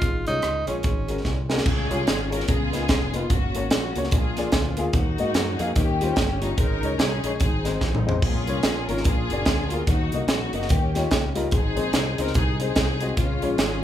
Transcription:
Already playing: tenor saxophone F4
0.01 fingered electric bass G#1, upright piano G#2, kick, closed hi-hat
0.27 fingered electric bass C2, upright piano G#3 C#4 F4 C#5, tenor saxophone D#4, closed hi-hat
0.42 fingered electric bass C#2, cross-stick, closed hi-hat
0.67 fingered electric bass A#1, upright piano G#3 C#4 F4 C#5, tenor saxophone C#4, closed hi-hat
0.83 fingered electric bass G#1, upright piano G#2, kick, closed hi-hat
1.08 upright piano G#3 C#4 F#4 A#4, cross-stick, closed hi-hat
1.25 fingered electric bass C2, kick, snare
1.49 upright piano G#3 C#4 F#4 A#4, snare
1.58 snare
1.65 fingered electric bass C#2, upright piano C#3, string section C#4 F4 G#4, kick, crash
1.89 fingered electric bass C2, upright piano G#3 C#4 F4 C#5, closed hi-hat
2.07 fingered electric bass G#1, snare, closed hi-hat
2.31 upright piano G#3 C#4 F4 C#5, string section A#4, closed hi-hat
2.40 snare
2.48 fingered electric bass C#2, upright piano C#3, string section B3 F4 G#4, kick, closed hi-hat
2.72 upright piano A#3 D#4 F4 B4, snare, closed hi-hat
2.89 fingered electric bass F1, kick, snare, closed hi-hat
3.14 upright piano A#3 D#4 F4 B4, string section F4, closed hi-hat
3.30 fingered electric bass F#1, string section A#3 C#4 F#4, kick, closed hi-hat
3.55 fingered electric bass G#1, upright piano A#3 C#4 F#4 C#5, closed hi-hat
3.71 fingered electric bass A#1, string section A#3 C#4 F#4, snare, closed hi-hat
3.96 fingered electric bass C#2, upright piano A#3 C#4 F#4 C#5, closed hi-hat
4.04 snare
4.11 fingered electric bass A#1, upright piano A#2, string section D4 F4, kick, closed hi-hat
4.16 string section G#4
4.36 upright piano A#3 F4 G#4 D5, snare, closed hi-hat
4.52 fingered electric bass D2, kick, snare, closed hi-hat
4.77 upright piano A#3 F4 G#4 F5, closed hi-hat
4.93 fingered electric bass D#2, upright piano D#3, string section A#3 D#4 F#4, kick, closed hi-hat
5.18 fingered electric bass G#2, upright piano A#3 D#4 F#4 D#5, closed hi-hat
5.34 fingered electric bass F#2, snare, closed hi-hat
5.59 fingered electric bass F2, upright piano A#3 D#4 F#4 F5, string section G#4, closed hi-hat
5.75 fingered electric bass D#2, upright piano D#3, string section A#3 C#4 G4, kick, closed hi-hat
6.01 upright piano G3 C#4 F4 C5, closed hi-hat
6.16 fingered electric bass G1, kick, snare, closed hi-hat
6.41 upright piano G3 C#4 F4 C#5, string section D#4, closed hi-hat
6.57 fingered electric bass G#1, upright piano G#2, string section C#4 D#4 A#4, kick, closed hi-hat
6.83 fingered electric bass C#2, upright piano G#3 C#4 D#4 C#5, closed hi-hat
6.99 fingered electric bass C2, string section C#4 D#4 G#4, snare, closed hi-hat
7.24 fingered electric bass A#1, upright piano G#3 C#4 D#4 C#5, closed hi-hat
7.40 fingered electric bass G#1, upright piano G#2, string section C4 D#4 G#4, kick, closed hi-hat
7.65 upright piano G#3 C4 D#4 C5, snare, closed hi-hat
7.81 fingered electric bass A1, kick, snare
7.95 mid tom
8.06 upright piano G#3 C4 D#4 C5, floor tom
8.22 fingered electric bass A#1, upright piano A#2, string section C#4 F4 G#4, kick, splash
8.47 fingered electric bass C2, upright piano A#3 C#4 F4 C#5, closed hi-hat
8.63 fingered electric bass A#1, snare, closed hi-hat
8.88 fingered electric bass G#1, upright piano A#3 C#4 F4 C#5, string section A#4, closed hi-hat
8.97 snare
9.04 fingered electric bass A#1, upright piano A#2, string section D4 F4 G#4, kick, closed hi-hat
9.29 fingered electric bass F#1, upright piano A#3 F#4 G#4 D5, closed hi-hat
9.46 fingered electric bass D2, kick, snare, closed hi-hat
9.70 upright piano A#3 F#4 G#4 A#4, string section F4, closed hi-hat
9.87 fingered electric bass D#2, upright piano D#3, string section A#3 D#4 F#4, kick, closed hi-hat
10.11 fingered electric bass C2, upright piano A#3 D#4 F#4 D#5, closed hi-hat
10.27 fingered electric bass A#1, string section A#3 D#4 F#4, snare, closed hi-hat
10.53 fingered electric bass F#1, upright piano A#3 D#4 F#4 D#5, closed hi-hat
10.62 snare
10.69 fingered electric bass D#2, upright piano D#3, string section A#3 C#4 G4, kick, closed hi-hat
10.95 upright piano G3 D#4 F4 C#5, snare, closed hi-hat
11.11 fingered electric bass C#2, kick, snare, closed hi-hat
11.35 upright piano G3 D#4 F4 A#4, closed hi-hat
11.51 fingered electric bass G#1, upright piano G#2, string section C4 D#4 G#4, kick, closed hi-hat
11.75 fingered electric bass A#1, upright piano G#3 C4 D#4 C5, closed hi-hat
11.93 fingered electric bass C2, snare, closed hi-hat
12.18 fingered electric bass C#2, upright piano G#3 C4 D#4 C5, string section A#4, closed hi-hat
12.27 snare
12.34 fingered electric bass C2, string section C4 D#4 G#4, kick, closed hi-hat
12.60 upright piano G#3 C4 D#4 C5, string section C4 D#4 G#4, closed hi-hat
12.76 fingered electric bass C2, kick, snare, closed hi-hat
13.01 upright piano G#3 C4 D#4 F#4, closed hi-hat
13.17 fingered electric bass C#2, upright piano C#3, string section G#3 C#4 F4, kick, closed hi-hat
13.42 fingered electric bass A#1, upright piano G#3 C#4 F4 C#5, closed hi-hat
13.58 fingered electric bass G#1, string section C#4 F4 G#4, snare, closed hi-hat

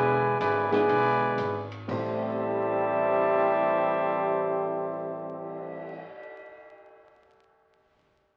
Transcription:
Already playing: upright bass E1, trombone section B2 D3 G#3, trumpet section E4 B4 D5 G#5
0.37 upright bass G#1, trombone section B2 D3 G#3, trumpet section E4 B4 D5 G#5, kick, hi-hat pedal, ride
0.69 trombone section B2 D3 G#3, grand piano G#3 B3 D4 E4 G#4, trumpet section E4 B4 D5 G#5, snare, ride
0.88 upright bass B1, kick, ride
1.37 upright bass G#1, kick, hi-hat pedal, ride
1.72 ride
1.88 upright bass A1, grand piano A2 A3 C4 G4 C5, trombone section A2 E3 G3 C4, trumpet section G4 C5 E5 A5, kick, crash
2.23 cymbal swell

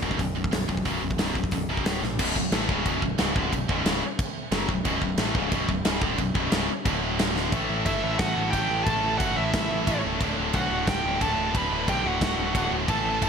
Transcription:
0.02 picked electric bass B0, distorted electric guitar B1 F#2 B2, kick
0.11 kick
0.19 picked electric bass B0, distorted electric guitar B1 F#2, kick, open hi-hat
0.36 distorted electric guitar B1 F#2
0.44 kick
0.52 picked electric bass B0, distorted electric guitar B1 F#2, snare, open hi-hat
0.69 picked electric bass B0, distorted electric guitar B1 F#2, kick
0.77 kick
0.85 picked electric bass B0, distorted electric guitar B1 F#2 B2, kick, open hi-hat
1.02 picked electric bass B0, distorted electric guitar B1 F#2
1.11 kick
1.18 picked electric bass B0, distorted electric guitar B1 F#2 B2, snare, open hi-hat
1.35 distorted electric guitar B1 F#2, kick
1.44 kick
1.51 picked electric bass B0, distorted electric guitar B1 F#2, kick, open hi-hat
1.69 picked electric bass B0, distorted electric guitar B1 F#2 B2
1.77 kick
1.85 picked electric bass D1, distorted electric guitar D2 A2 D3, snare, open hi-hat
2.02 picked electric bass A#1, distorted electric guitar D2 A2, snare
2.19 picked electric bass B0, distorted electric guitar B1 F#2 B2, kick, crash
2.36 picked electric bass B0, distorted electric guitar B1 F#2, kick
2.52 picked electric bass A1, distorted electric guitar A2 E3 A3, snare, crash
2.69 picked electric bass C#1, distorted electric guitar C#2 G#2 C#3, kick
2.85 picked electric bass B0, distorted electric guitar B1 F#2 B2, kick, crash
3.02 picked electric bass B0, distorted electric guitar B1 F#2, kick
3.18 picked electric bass C#1, distorted electric guitar C#2 G#2 C#3, snare, crash
3.35 picked electric bass D1, distorted electric guitar D2 A2 D3, kick
3.52 picked electric bass B0, distorted electric guitar B1 F#2, kick, crash
3.68 picked electric bass B0, distorted electric guitar B1 F#2 B2, kick
3.85 picked electric bass C#1, distorted electric guitar C#2 G#2 C#3, snare, crash
4.19 kick, crash
4.52 picked electric bass F#1, distorted electric guitar F#2 C#3 F#3, snare, crash
4.68 picked electric bass B0, distorted electric guitar B1 F#2, kick
4.85 picked electric bass B0, distorted electric guitar B1 F#2 B2, kick, crash
5.02 picked electric bass B0, distorted electric guitar B1 F#2, kick
5.18 picked electric bass A1, distorted electric guitar A2 E3 A3, snare, crash
5.35 picked electric bass C#1, distorted electric guitar C#2 G#2 C#3, kick
5.51 picked electric bass B0, distorted electric guitar B1 F#2 B2, kick, crash
5.68 picked electric bass B0, distorted electric guitar B1 F#2, kick
5.84 picked electric bass C#1, distorted electric guitar C#2 G#2 C#3, snare, crash
6.01 picked electric bass D1, distorted electric guitar D2 A2 D3, kick
6.18 picked electric bass B0, distorted electric guitar B1 F#2, kick, crash
6.35 picked electric bass B0, distorted electric guitar B1 F#2 B2, kick
6.52 picked electric bass C#1, distorted electric guitar C#2 G#2 C#3, snare, crash
6.84 picked electric bass D1, distorted electric guitar D2 A2 D3, kick, crash
7.19 snare, crash
7.36 snare
7.52 picked electric bass A1, distorted electric guitar A2 E3 A3 C#4 E4 A4, kick, crash
7.69 picked electric bass A1
7.86 picked electric bass G1, lead electric guitar E4 E5, kick, crash
8.02 picked electric bass A1, distorted electric guitar A2 E3 A3
8.18 picked electric bass A1, lead electric guitar F#4 F#5, kick, snare, crash
8.35 picked electric bass A1, distorted electric guitar A2 E3 A3 C#4 E4 A4
8.51 picked electric bass A1, distorted electric guitar A2 E3 A3 C#4 E4 A4, lead electric guitar G4 G5, kick, crash
8.70 picked electric bass A1
8.84 picked electric bass A1, distorted electric guitar A2 E3 A3 C#4 E4 A4, lead electric guitar A4 A5, kick, crash
9.03 picked electric bass A1
9.18 picked electric bass G1, lead electric guitar F#4 F#5, kick, crash
9.35 picked electric bass A1, distorted electric guitar A2 E3 A3, lead electric guitar E4 E5
9.53 picked electric bass A1, kick, snare, crash
9.69 picked electric bass A1, distorted electric guitar A2 E3 A3 C#4 E4 A4
9.86 picked electric bass A1, distorted electric guitar A2 E3 A3 C#4 E4 A4, kick, crash
10.05 picked electric bass C#1
10.20 picked electric bass D1, distorted electric guitar D2 A2 D3 F#3 A3 D4, kick, crash
10.38 picked electric bass D1
10.53 picked electric bass B1, lead electric guitar F#4 F#5, kick, crash
10.70 picked electric bass D1, distorted electric guitar D2 A2 D3
10.87 picked electric bass D1, lead electric guitar G4 G5, kick, snare, crash
11.04 picked electric bass D1, distorted electric guitar D2 A2 D3 F#3 A3 D4
11.21 picked electric bass D1, distorted electric guitar D2 A2 D3 F#3 A3 D4, lead electric guitar A4 A5, kick, crash
11.37 picked electric bass D1
11.54 picked electric bass D1, distorted electric guitar D2 A2 D3 F#3 A3 D4, lead electric guitar B4 B5, kick, crash
11.71 picked electric bass D1
11.88 picked electric bass B1, lead electric guitar G4 G5, kick, crash
12.04 picked electric bass D1, distorted electric guitar D2 A2 D3, lead electric guitar F#4 F#5
12.21 picked electric bass D1, kick, snare, crash
12.37 picked electric bass D1, distorted electric guitar D2 A2 D3 F#3 A3 D4
12.53 picked electric bass D1, distorted electric guitar D2 A2 D3 F#3 A3 D4, kick, crash
12.71 picked electric bass D1
12.87 picked electric bass A1, distorted electric guitar A2 E3 A3 C#4 E4 A4, lead electric guitar A4 A5, kick, crash
13.04 picked electric bass A1
13.22 picked electric bass G1, lead electric guitar A4 A5, kick, crash

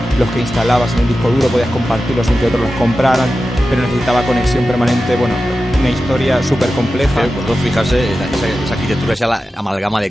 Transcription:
Already playing: picked electric bass A#1, distorted electric guitar C#4, cello C#4, string section A#4 C#5 F5 C#6
0.09 distorted electric guitar A#2 F3 A#3 C#4, kick, crash
0.52 picked electric bass A#1, distorted electric guitar A#2 F3 A#3 C#4, crash
0.96 distorted electric guitar A#2 F3 A#3 C#4, kick, crash
1.40 picked electric bass F2, distorted electric guitar A#2 F3 A#3 C#4, snare, crash
1.83 picked electric bass A#1, distorted electric guitar A#2 F3 A#3 C#4, crash
2.27 picked electric bass B1, distorted electric guitar B2 F#3 B3 D4, cello C#4, string section B4 C#5 F#5, kick, crash
2.70 distorted electric guitar B2 F#3 B3 D4, crash
3.13 distorted electric guitar B2 F#3 B3 D4, snare, crash
3.56 distorted electric guitar B2 F#3 B3 D4, cello G#4, kick, crash
4.00 picked electric bass B1, distorted electric guitar B2 F#3 B3 D4, cello F#4, crash
4.43 distorted electric guitar B2 F#3 B3 D4, kick, crash
4.86 picked electric bass F#2, distorted electric guitar B2 F#3 B3 D4, cello F#4, snare, crash
5.30 picked electric bass B1, distorted electric guitar B2 F#3 B3 D4, crash
5.71 picked electric bass F#1, distorted electric guitar F#2 C#3 F#3 A#3 C#4, string section A#4 D#5, kick, crash
5.75 cello D#4
6.15 distorted electric guitar F#2 C#3 F#3 A#3 C#4, crash
6.58 distorted electric guitar F#2 C#3 F#3 A#3 C#4, snare, crash
7.03 distorted electric guitar F#2 C#3 F#3 A#3 C#4, kick, crash
7.45 picked electric bass F#1, distorted electric guitar F#2 C#3 F#3 A#3 C#4, crash
7.89 distorted electric guitar F#2 C#3 F#3 A#3 C#4, kick, crash
8.12 snare
8.31 picked electric bass C#2, distorted electric guitar F#2 C#3 F#3 A#3 C#4, snare, crash
8.75 picked electric bass F#1, distorted electric guitar F#2 C#3 F#3 A#3 C#4, crash

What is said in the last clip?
los que instalabas en el disco duro podías compartirlos sin que otros los compraran pero necesitaba conexión permanente bueno una historia súper compleja Que vosotros fijarse, la- esa, esa arquitectura, esa la- amalgama de